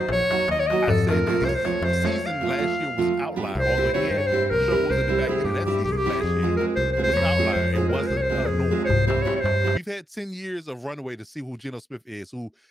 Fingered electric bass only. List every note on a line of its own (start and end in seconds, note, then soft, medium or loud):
0.09 0.22 A#1 medium
0.48 0.72 D#2 medium
0.88 1.21 F2 loud
1.42 1.55 C2 medium
1.82 2.05 F2 loud
3.55 3.88 C2 loud
4.10 4.53 G2 medium
4.51 4.74 C2 medium
4.90 5.23 C2 loud
5.44 5.85 G2 medium
5.84 6.07 C2 medium
6.23 6.56 F2 medium
6.77 7.17 C2 medium
7.17 7.40 F2 medium
7.56 7.89 F2 medium
8.10 8.49 C2 medium
8.49 8.73 F2 medium
8.89 9.22 C2 medium
9.44 9.78 G2 medium